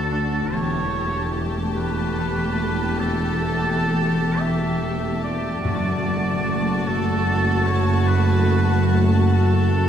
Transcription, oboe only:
0.00 0.54 A4 medium
0.53 1.49 C#5 medium
1.76 3.01 B4 medium
3.00 4.41 A4 medium
4.39 5.23 E5 medium
5.23 6.89 D5 medium
6.88 7.68 A4 medium
7.66 8.08 C#5 medium
8.07 9.04 B4 medium
9.34 9.88 A4 medium

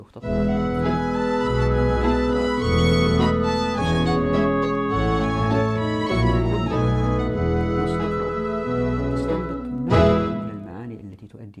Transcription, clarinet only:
0.25 2.63 G#4 soft
2.61 3.77 A4 medium
3.78 4.93 G#4 medium
4.92 6.12 A4 medium
6.10 6.50 F#4 soft
6.72 7.36 A4 soft
7.34 9.61 G#4 soft
9.91 10.18 G#4 medium

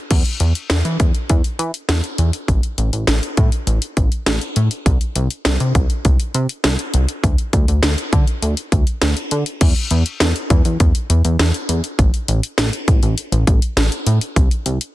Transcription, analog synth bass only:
0.11 0.23 E2 loud
0.40 0.53 E2 loud
0.70 0.83 E2 loud
0.85 0.97 E3 medium
1.00 1.12 E2 medium
1.30 1.42 E2 loud
1.59 1.72 E3 loud
1.89 2.01 E2 medium
2.19 2.31 E2 loud
2.48 2.61 A1 loud
2.78 2.90 A1 loud
2.93 3.05 A1 loud
3.08 3.20 A1 loud
3.38 3.50 A2 loud
3.67 3.79 A1 loud
3.97 4.09 A1 loud
4.27 4.39 A1 loud
4.56 4.69 A2 loud
4.86 4.98 C2 loud
5.16 5.28 C2 loud
5.46 5.58 C2 loud
5.60 5.73 C3 loud
5.75 5.88 C2 loud
6.05 6.17 C2 loud
6.35 6.47 C3 loud
6.64 6.77 C2 loud
6.94 7.06 C2 medium
7.24 7.36 D2 loud
7.53 7.66 D2 loud
7.68 7.81 D2 medium
7.83 7.96 D2 loud
8.13 8.25 D3 loud
8.42 8.55 D2 loud
8.72 8.85 D2 medium
9.02 9.14 D2 loud
9.32 9.44 D3 loud
9.61 9.74 E2 loud
9.91 10.03 E2 loud
10.21 10.33 E2 loud
10.50 10.63 E2 loud
10.65 10.78 E2 loud
10.80 10.93 E2 loud
11.10 11.22 E2 loud
11.25 11.37 E2 loud
11.39 11.52 E2 loud
11.69 11.81 E2 loud
11.99 12.11 A1 loud
12.28 12.41 A1 loud
12.58 12.71 A1 loud
12.88 13.00 A1 loud
13.03 13.15 A1 loud
13.32 13.45 A1 loud
13.47 13.60 A1 loud
13.77 13.89 A1 loud
14.07 14.19 A2 loud
14.36 14.49 C2 loud
14.66 14.78 C2 loud

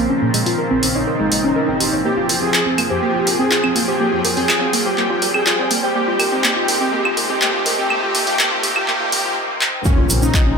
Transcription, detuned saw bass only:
0.22 0.31 A#2 medium
0.34 0.43 A#2 loud
0.46 0.55 A#2 medium
0.71 0.79 A#1 medium
0.83 0.92 A#1 medium
0.95 1.04 A#1 medium
1.20 1.28 G#1 medium
1.32 1.40 G#1 loud
1.44 1.53 G#1 medium
1.68 1.77 G#1 medium
1.80 1.89 G#1 loud
1.93 2.01 G#1 medium
2.17 2.26 F1 medium
2.29 2.38 F1 loud
2.42 2.50 F1 medium
2.66 2.75 F1 medium
2.78 2.87 F1 loud
2.91 2.99 F2 medium
3.15 3.23 F1 medium
3.27 3.36 F1 loud
3.39 3.48 F1 medium
3.64 3.72 F1 medium
3.76 3.84 F1 loud
3.88 3.97 F1 medium
4.12 4.21 F2 medium
4.24 4.33 F2 loud
4.37 4.45 F2 medium
4.61 4.70 F1 medium
4.73 4.82 F1 loud
4.86 4.94 F1 medium
5.10 5.18 D#1 medium
5.22 5.31 D#1 loud
5.34 5.43 D#1 medium
5.59 5.67 D#1 medium
5.71 5.80 D#1 loud
5.83 5.92 D#1 medium
6.08 6.16 C2 medium
6.19 6.28 C2 loud
6.32 6.40 C2 medium
6.56 6.65 C2 loud
6.68 6.77 C2 loud
6.81 6.89 G1 medium
7.05 7.14 C2 medium
7.17 7.26 C2 loud
7.30 7.38 C2 medium
7.54 7.62 C2 medium
7.66 7.75 C2 loud
7.78 7.87 C2 loud
8.03 8.11 G1 medium
8.15 8.23 G1 loud
8.27 8.36 G1 medium
8.51 8.60 C2 medium
8.64 8.72 C2 loud
8.76 8.84 C2 medium
9.00 9.09 C#2 medium
9.12 9.21 C#2 loud
9.25 9.33 C#2 medium
9.98 10.06 A#1 medium
10.10 10.19 A#1 loud
10.22 10.31 A#1 medium
10.47 10.55 A#1 medium

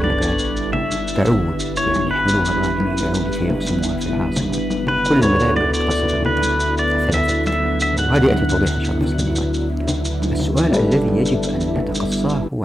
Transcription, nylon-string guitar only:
0.00 5.16 G3 medium
0.00 5.17 D4 medium
0.00 5.18 A4 medium
0.00 5.19 B4 medium
5.19 10.68 D3 medium
5.19 10.69 D4 medium
5.19 5.24 E4 medium
5.23 10.70 F#4 medium
5.23 10.71 B4 medium
10.71 12.49 G3 medium
10.71 12.49 D4 medium
10.71 10.76 E4 medium
10.75 12.49 A4 medium
10.75 12.49 B4 medium

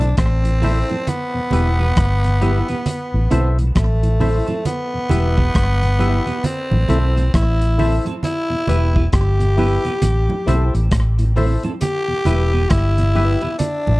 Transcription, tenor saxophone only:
0.00 0.17 D4 loud
0.18 1.10 C4 medium
1.09 3.53 B3 loud
3.77 4.62 A3 medium
4.66 6.47 B3 loud
6.46 7.34 C4 medium
7.34 7.96 E4 loud
8.24 9.09 E4 loud
9.14 10.88 G4 loud
11.82 12.71 G4 loud
12.70 13.58 E4 loud
13.58 14.00 D4 loud

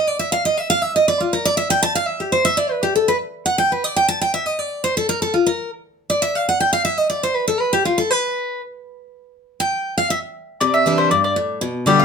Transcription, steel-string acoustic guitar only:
0.07 0.19 D5 medium
0.19 0.32 E5 medium
0.32 0.45 F5 loud
0.45 0.57 D#5 loud
0.57 0.69 E5 loud
0.70 0.82 F5 loud
0.82 0.95 E5 loud
0.96 1.08 D#5 medium
1.08 1.20 D5 medium
1.20 1.33 F4 medium
1.33 1.45 A#4 medium
1.45 1.57 D5 loud
1.57 1.70 E5 loud
1.70 1.82 G5 loud
1.83 1.95 A5 loud
1.95 2.07 F5 loud
2.07 2.20 E5 loud
2.20 2.32 G4 medium
2.32 2.45 C5 medium
2.45 2.57 E5 loud
2.57 2.71 D5 medium
2.71 2.83 B4 medium
2.83 2.95 G4 medium
2.96 3.08 A4 medium
3.08 3.16 B4 medium
3.46 3.58 F#5 medium
3.58 3.71 G5 loud
3.72 3.84 B4 medium
3.84 3.96 D5 medium
3.96 4.08 G5 loud
4.08 4.21 A5 loud
4.21 4.33 G5 loud
4.34 4.46 E5 loud
4.46 4.59 D#5 medium
4.59 4.84 D5 loud
4.84 4.96 C5 medium
4.97 5.09 A4 loud
5.09 5.21 A#4 loud
5.22 5.34 A4 medium
5.34 5.46 F4 medium
5.46 5.70 A#4 medium
6.10 6.22 D5 medium
6.22 6.35 E5 loud
6.35 6.47 F5 medium
6.49 6.60 F#5 medium
6.60 6.72 G5 loud
6.73 6.84 F5 loud
6.85 6.98 E5 loud
6.98 7.09 D#5 medium
7.10 7.22 D5 medium
7.23 7.35 C5 medium
7.35 7.47 B4 medium
7.48 7.60 A4 loud
7.60 7.72 B4 loud
7.73 7.85 G4 medium
7.85 7.98 F4 medium
7.98 8.11 A4 medium
8.11 8.61 B4 medium
9.60 9.96 G5 loud
9.98 10.10 F5 loud
10.10 10.18 E5 medium
10.61 11.09 C3 medium
10.86 11.10 E3 medium
10.86 11.10 G3 medium
10.86 11.11 D4 medium
10.86 11.11 E4 loud
11.11 11.35 G2 medium
11.36 11.60 A2 medium
11.61 12.05 B2 loud
11.86 12.05 D3 medium
11.86 12.05 G3 loud
11.86 12.05 B3 medium
11.86 12.05 G4 loud

